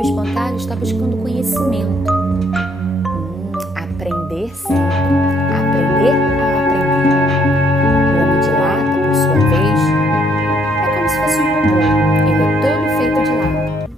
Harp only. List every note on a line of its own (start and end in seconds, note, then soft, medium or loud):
4.70 7.03 F#2 soft
4.96 6.52 C#3 soft
5.23 6.26 C#4 soft
5.49 6.00 F#4 soft
5.75 8.05 A4 soft
6.02 7.79 F#4 soft
6.27 6.78 C#4 soft
6.53 7.29 C#3 soft
6.80 7.54 C#4 soft
7.05 9.38 F#2 soft
7.30 8.83 C#3 soft
7.55 8.56 C#4 soft
7.80 8.31 F#4 soft
8.06 9.38 A4 soft
8.32 9.38 F#4 soft
8.58 9.09 C#4 soft
8.84 9.38 C#3 soft
9.10 9.39 C#4 soft
9.35 11.62 G#2 soft
9.62 11.12 D#3 soft
9.87 10.88 C4 soft
10.13 10.62 D#4 soft
10.38 12.64 G#4 soft
10.63 12.39 D#4 soft
10.89 11.37 C4 soft
11.14 11.89 D#3 soft
11.38 12.13 C4 soft
11.64 13.86 G#2 soft
11.90 13.41 D#3 soft
12.15 13.15 C4 soft
12.40 12.90 D#4 soft
12.66 13.86 G#4 soft
12.91 13.86 D#4 soft
13.16 13.66 C4 soft
13.42 13.86 D#3 soft
13.67 13.86 C4 soft